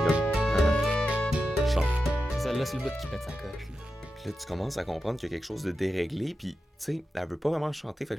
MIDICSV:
0, 0, Header, 1, 6, 480
1, 0, Start_track
1, 0, Tempo, 491400
1, 1534, Time_signature, 4, 2, 24, 8
1, 7909, End_track
2, 0, Start_track
2, 0, Title_t, "Trumpet"
2, 0, Program_c, 0, 56
2, 0, Note_on_c, 0, 68, 90
2, 346, Note_on_c, 0, 73, 105
2, 361, Note_off_c, 0, 68, 0
2, 810, Note_on_c, 0, 74, 109
2, 825, Note_off_c, 0, 73, 0
2, 1044, Note_on_c, 0, 73, 102
2, 1059, Note_off_c, 0, 74, 0
2, 1289, Note_off_c, 0, 73, 0
2, 1298, Note_on_c, 0, 73, 82
2, 1519, Note_off_c, 0, 73, 0
2, 1778, Note_on_c, 0, 71, 88
2, 2253, Note_on_c, 0, 74, 109
2, 2267, Note_off_c, 0, 71, 0
2, 2731, Note_off_c, 0, 74, 0
2, 2737, Note_on_c, 0, 76, 109
2, 2977, Note_on_c, 0, 74, 99
2, 2992, Note_off_c, 0, 76, 0
2, 3216, Note_off_c, 0, 74, 0
2, 3222, Note_on_c, 0, 74, 90
2, 3442, Note_off_c, 0, 74, 0
2, 3713, Note_on_c, 0, 69, 94
2, 4196, Note_on_c, 0, 73, 110
2, 4211, Note_off_c, 0, 69, 0
2, 4670, Note_on_c, 0, 74, 107
2, 4684, Note_off_c, 0, 73, 0
2, 5142, Note_off_c, 0, 74, 0
2, 5374, Note_on_c, 0, 71, 116
2, 5597, Note_off_c, 0, 71, 0
2, 5618, Note_on_c, 0, 69, 99
2, 6093, Note_on_c, 0, 68, 97
2, 6107, Note_off_c, 0, 69, 0
2, 7053, Note_off_c, 0, 68, 0
2, 7909, End_track
3, 0, Start_track
3, 0, Title_t, "Violin section"
3, 0, Program_c, 1, 48
3, 0, Note_on_c, 1, 64, 78
3, 311, Note_off_c, 1, 64, 0
3, 340, Note_on_c, 1, 69, 88
3, 817, Note_off_c, 1, 69, 0
3, 825, Note_on_c, 1, 71, 96
3, 1059, Note_off_c, 1, 71, 0
3, 1064, Note_on_c, 1, 69, 90
3, 1275, Note_off_c, 1, 69, 0
3, 1287, Note_on_c, 1, 69, 72
3, 1513, Note_off_c, 1, 69, 0
3, 1777, Note_on_c, 1, 66, 80
3, 2222, Note_off_c, 1, 66, 0
3, 2235, Note_on_c, 1, 71, 82
3, 2717, Note_on_c, 1, 73, 97
3, 2725, Note_off_c, 1, 71, 0
3, 2948, Note_off_c, 1, 73, 0
3, 2972, Note_on_c, 1, 71, 89
3, 3196, Note_off_c, 1, 71, 0
3, 3208, Note_on_c, 1, 71, 68
3, 3434, Note_off_c, 1, 71, 0
3, 3696, Note_on_c, 1, 64, 82
3, 4141, Note_off_c, 1, 64, 0
3, 4181, Note_on_c, 1, 69, 93
3, 4642, Note_off_c, 1, 69, 0
3, 4654, Note_on_c, 1, 69, 93
3, 5134, Note_off_c, 1, 69, 0
3, 5367, Note_on_c, 1, 66, 105
3, 5594, Note_off_c, 1, 66, 0
3, 5616, Note_on_c, 1, 66, 92
3, 6062, Note_off_c, 1, 66, 0
3, 6085, Note_on_c, 1, 64, 79
3, 7049, Note_off_c, 1, 64, 0
3, 7909, End_track
4, 0, Start_track
4, 0, Title_t, "Cuban tres"
4, 0, Program_c, 2, 25
4, 0, Note_on_c, 2, 73, 77
4, 317, Note_off_c, 2, 73, 0
4, 332, Note_on_c, 2, 69, 80
4, 565, Note_off_c, 2, 69, 0
4, 572, Note_on_c, 2, 62, 85
4, 806, Note_off_c, 2, 62, 0
4, 815, Note_on_c, 2, 69, 78
4, 1280, Note_off_c, 2, 69, 0
4, 1296, Note_on_c, 2, 66, 83
4, 1527, Note_off_c, 2, 66, 0
4, 1531, Note_on_c, 2, 62, 82
4, 1765, Note_off_c, 2, 62, 0
4, 1770, Note_on_c, 2, 69, 76
4, 2005, Note_off_c, 2, 69, 0
4, 2008, Note_on_c, 2, 62, 89
4, 2477, Note_off_c, 2, 62, 0
4, 2493, Note_on_c, 2, 68, 77
4, 2726, Note_off_c, 2, 68, 0
4, 2729, Note_on_c, 2, 74, 78
4, 3197, Note_off_c, 2, 74, 0
4, 3212, Note_on_c, 2, 68, 81
4, 3679, Note_off_c, 2, 68, 0
4, 3694, Note_on_c, 2, 73, 86
4, 4160, Note_off_c, 2, 73, 0
4, 4174, Note_on_c, 2, 69, 83
4, 4407, Note_off_c, 2, 69, 0
4, 4408, Note_on_c, 2, 62, 90
4, 4644, Note_off_c, 2, 62, 0
4, 4650, Note_on_c, 2, 69, 78
4, 5118, Note_off_c, 2, 69, 0
4, 5130, Note_on_c, 2, 66, 82
4, 5364, Note_off_c, 2, 66, 0
4, 5373, Note_on_c, 2, 62, 83
4, 5606, Note_off_c, 2, 62, 0
4, 5614, Note_on_c, 2, 69, 83
4, 5847, Note_off_c, 2, 69, 0
4, 5853, Note_on_c, 2, 62, 87
4, 6319, Note_off_c, 2, 62, 0
4, 6333, Note_on_c, 2, 68, 73
4, 6566, Note_off_c, 2, 68, 0
4, 6577, Note_on_c, 2, 74, 80
4, 7041, Note_off_c, 2, 74, 0
4, 7057, Note_on_c, 2, 71, 79
4, 7288, Note_off_c, 2, 71, 0
4, 7909, End_track
5, 0, Start_track
5, 0, Title_t, "Upright bass"
5, 0, Program_c, 3, 32
5, 0, Note_on_c, 3, 33, 96
5, 294, Note_off_c, 3, 33, 0
5, 333, Note_on_c, 3, 33, 91
5, 561, Note_off_c, 3, 33, 0
5, 568, Note_on_c, 3, 38, 112
5, 682, Note_off_c, 3, 38, 0
5, 688, Note_on_c, 3, 33, 90
5, 1492, Note_off_c, 3, 33, 0
5, 1530, Note_on_c, 3, 35, 102
5, 2216, Note_off_c, 3, 35, 0
5, 2251, Note_on_c, 3, 35, 94
5, 2480, Note_off_c, 3, 35, 0
5, 2492, Note_on_c, 3, 40, 113
5, 2607, Note_off_c, 3, 40, 0
5, 2612, Note_on_c, 3, 35, 91
5, 3414, Note_off_c, 3, 35, 0
5, 3447, Note_on_c, 3, 33, 102
5, 4134, Note_off_c, 3, 33, 0
5, 4168, Note_on_c, 3, 37, 93
5, 4399, Note_off_c, 3, 37, 0
5, 4409, Note_on_c, 3, 38, 113
5, 4525, Note_off_c, 3, 38, 0
5, 4529, Note_on_c, 3, 33, 85
5, 5333, Note_off_c, 3, 33, 0
5, 5370, Note_on_c, 3, 35, 102
5, 6056, Note_off_c, 3, 35, 0
5, 6096, Note_on_c, 3, 35, 90
5, 6323, Note_off_c, 3, 35, 0
5, 6335, Note_on_c, 3, 40, 107
5, 6448, Note_off_c, 3, 40, 0
5, 6455, Note_on_c, 3, 35, 91
5, 6569, Note_off_c, 3, 35, 0
5, 6576, Note_on_c, 3, 44, 92
5, 6791, Note_off_c, 3, 44, 0
5, 6811, Note_on_c, 3, 42, 84
5, 7028, Note_off_c, 3, 42, 0
5, 7056, Note_on_c, 3, 40, 86
5, 7271, Note_off_c, 3, 40, 0
5, 7909, End_track
6, 0, Start_track
6, 0, Title_t, "Drums"
6, 90, Note_on_c, 9, 63, 103
6, 93, Note_on_c, 9, 56, 76
6, 93, Note_on_c, 9, 75, 69
6, 99, Note_on_c, 9, 73, 76
6, 188, Note_off_c, 9, 63, 0
6, 190, Note_off_c, 9, 56, 0
6, 190, Note_off_c, 9, 75, 0
6, 197, Note_off_c, 9, 73, 0
6, 327, Note_on_c, 9, 56, 72
6, 337, Note_on_c, 9, 73, 72
6, 340, Note_on_c, 9, 63, 39
6, 425, Note_off_c, 9, 56, 0
6, 434, Note_off_c, 9, 73, 0
6, 438, Note_off_c, 9, 63, 0
6, 571, Note_on_c, 9, 56, 120
6, 575, Note_on_c, 9, 63, 39
6, 579, Note_on_c, 9, 74, 71
6, 668, Note_off_c, 9, 56, 0
6, 672, Note_off_c, 9, 63, 0
6, 677, Note_off_c, 9, 74, 0
6, 809, Note_on_c, 9, 63, 37
6, 906, Note_off_c, 9, 63, 0
6, 1050, Note_on_c, 9, 63, 34
6, 1055, Note_on_c, 9, 75, 66
6, 1058, Note_on_c, 9, 56, 70
6, 1059, Note_on_c, 9, 73, 77
6, 1147, Note_off_c, 9, 63, 0
6, 1153, Note_off_c, 9, 75, 0
6, 1155, Note_off_c, 9, 56, 0
6, 1157, Note_off_c, 9, 73, 0
6, 1290, Note_on_c, 9, 63, 77
6, 1300, Note_on_c, 9, 73, 77
6, 1388, Note_off_c, 9, 63, 0
6, 1398, Note_off_c, 9, 73, 0
6, 1532, Note_on_c, 9, 63, 36
6, 1533, Note_on_c, 9, 56, 110
6, 1533, Note_on_c, 9, 74, 74
6, 1629, Note_off_c, 9, 63, 0
6, 1630, Note_off_c, 9, 74, 0
6, 1631, Note_off_c, 9, 56, 0
6, 1774, Note_on_c, 9, 63, 36
6, 1777, Note_on_c, 9, 75, 69
6, 1872, Note_off_c, 9, 63, 0
6, 1874, Note_off_c, 9, 75, 0
6, 2010, Note_on_c, 9, 63, 104
6, 2013, Note_on_c, 9, 56, 73
6, 2017, Note_on_c, 9, 73, 75
6, 2107, Note_off_c, 9, 63, 0
6, 2111, Note_off_c, 9, 56, 0
6, 2115, Note_off_c, 9, 73, 0
6, 2247, Note_on_c, 9, 56, 74
6, 2252, Note_on_c, 9, 63, 39
6, 2259, Note_on_c, 9, 73, 75
6, 2345, Note_off_c, 9, 56, 0
6, 2350, Note_off_c, 9, 63, 0
6, 2356, Note_off_c, 9, 73, 0
6, 2488, Note_on_c, 9, 63, 38
6, 2489, Note_on_c, 9, 56, 113
6, 2491, Note_on_c, 9, 74, 71
6, 2585, Note_off_c, 9, 63, 0
6, 2587, Note_off_c, 9, 56, 0
6, 2588, Note_off_c, 9, 74, 0
6, 2727, Note_on_c, 9, 63, 37
6, 2738, Note_on_c, 9, 75, 75
6, 2824, Note_off_c, 9, 63, 0
6, 2836, Note_off_c, 9, 75, 0
6, 2961, Note_on_c, 9, 63, 81
6, 2971, Note_on_c, 9, 56, 70
6, 2973, Note_on_c, 9, 73, 74
6, 3059, Note_off_c, 9, 63, 0
6, 3069, Note_off_c, 9, 56, 0
6, 3071, Note_off_c, 9, 73, 0
6, 3209, Note_on_c, 9, 63, 85
6, 3210, Note_on_c, 9, 56, 72
6, 3225, Note_on_c, 9, 73, 78
6, 3307, Note_off_c, 9, 63, 0
6, 3308, Note_off_c, 9, 56, 0
6, 3322, Note_off_c, 9, 73, 0
6, 3452, Note_on_c, 9, 56, 110
6, 3454, Note_on_c, 9, 63, 37
6, 3455, Note_on_c, 9, 75, 69
6, 3460, Note_on_c, 9, 74, 80
6, 3550, Note_off_c, 9, 56, 0
6, 3552, Note_off_c, 9, 63, 0
6, 3553, Note_off_c, 9, 75, 0
6, 3558, Note_off_c, 9, 74, 0
6, 3690, Note_on_c, 9, 63, 37
6, 3788, Note_off_c, 9, 63, 0
6, 3935, Note_on_c, 9, 63, 106
6, 3936, Note_on_c, 9, 73, 75
6, 3937, Note_on_c, 9, 75, 68
6, 3939, Note_on_c, 9, 56, 71
6, 4033, Note_off_c, 9, 63, 0
6, 4034, Note_off_c, 9, 73, 0
6, 4035, Note_off_c, 9, 75, 0
6, 4037, Note_off_c, 9, 56, 0
6, 4176, Note_on_c, 9, 56, 72
6, 4179, Note_on_c, 9, 73, 77
6, 4180, Note_on_c, 9, 63, 37
6, 4273, Note_off_c, 9, 56, 0
6, 4276, Note_off_c, 9, 73, 0
6, 4277, Note_off_c, 9, 63, 0
6, 4415, Note_on_c, 9, 63, 37
6, 4416, Note_on_c, 9, 74, 75
6, 4418, Note_on_c, 9, 56, 115
6, 4512, Note_off_c, 9, 63, 0
6, 4513, Note_off_c, 9, 74, 0
6, 4516, Note_off_c, 9, 56, 0
6, 4664, Note_on_c, 9, 63, 37
6, 4762, Note_off_c, 9, 63, 0
6, 4894, Note_on_c, 9, 63, 34
6, 4894, Note_on_c, 9, 75, 66
6, 4896, Note_on_c, 9, 73, 71
6, 4899, Note_on_c, 9, 56, 75
6, 4991, Note_off_c, 9, 63, 0
6, 4992, Note_off_c, 9, 75, 0
6, 4994, Note_off_c, 9, 73, 0
6, 4997, Note_off_c, 9, 56, 0
6, 5136, Note_on_c, 9, 73, 77
6, 5138, Note_on_c, 9, 63, 77
6, 5234, Note_off_c, 9, 73, 0
6, 5236, Note_off_c, 9, 63, 0
6, 5378, Note_on_c, 9, 56, 111
6, 5380, Note_on_c, 9, 74, 77
6, 5383, Note_on_c, 9, 63, 35
6, 5475, Note_off_c, 9, 56, 0
6, 5477, Note_off_c, 9, 74, 0
6, 5480, Note_off_c, 9, 63, 0
6, 5613, Note_on_c, 9, 75, 68
6, 5626, Note_on_c, 9, 63, 34
6, 5711, Note_off_c, 9, 75, 0
6, 5723, Note_off_c, 9, 63, 0
6, 5857, Note_on_c, 9, 56, 76
6, 5860, Note_on_c, 9, 73, 75
6, 5861, Note_on_c, 9, 63, 105
6, 5955, Note_off_c, 9, 56, 0
6, 5958, Note_off_c, 9, 73, 0
6, 5959, Note_off_c, 9, 63, 0
6, 6095, Note_on_c, 9, 56, 71
6, 6096, Note_on_c, 9, 73, 73
6, 6109, Note_on_c, 9, 63, 38
6, 6192, Note_off_c, 9, 56, 0
6, 6193, Note_off_c, 9, 73, 0
6, 6207, Note_off_c, 9, 63, 0
6, 6333, Note_on_c, 9, 56, 116
6, 6340, Note_on_c, 9, 74, 75
6, 6341, Note_on_c, 9, 63, 36
6, 6431, Note_off_c, 9, 56, 0
6, 6438, Note_off_c, 9, 74, 0
6, 6439, Note_off_c, 9, 63, 0
6, 6581, Note_on_c, 9, 75, 71
6, 6582, Note_on_c, 9, 63, 37
6, 6678, Note_off_c, 9, 75, 0
6, 6680, Note_off_c, 9, 63, 0
6, 6815, Note_on_c, 9, 56, 69
6, 6820, Note_on_c, 9, 63, 86
6, 6821, Note_on_c, 9, 73, 72
6, 6913, Note_off_c, 9, 56, 0
6, 6918, Note_off_c, 9, 63, 0
6, 6919, Note_off_c, 9, 73, 0
6, 7052, Note_on_c, 9, 56, 71
6, 7056, Note_on_c, 9, 63, 91
6, 7059, Note_on_c, 9, 73, 73
6, 7150, Note_off_c, 9, 56, 0
6, 7154, Note_off_c, 9, 63, 0
6, 7157, Note_off_c, 9, 73, 0
6, 7909, End_track
0, 0, End_of_file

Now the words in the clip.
est comme, chante. C'est ça, là, c'est le bout qui pète sa coche. Là. Puis là, tu commences à comprendre qu'il y a quelque chose de déréglé, puis, tu sais, elle veut pas vraiment chanter. Fait